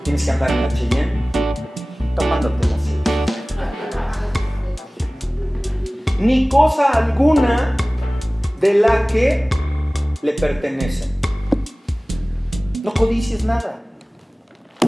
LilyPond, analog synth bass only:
\new Staff \with { instrumentName = "Analog synth bass" } { \clef bass \time 4/4 \key e \minor \tempo 4 = 70 d,8 c,8 b,,8 a,,16 r8 b,,16 c,8 d,8 d,16 r16 | e,,16 r16 e,,16 fis,,16 g,,8 r8 e,,8 g,,16 r16 g,,8 c,16 r16 | d,8 c,8 b,,8 a,,16 r8 b,,16 c,8 d,8 d,16 r16 | e,,16 r16 e,,16 fis,,16 g,,8 r8 e,,8 g,,16 r16 g,,8 c,16 r16 | }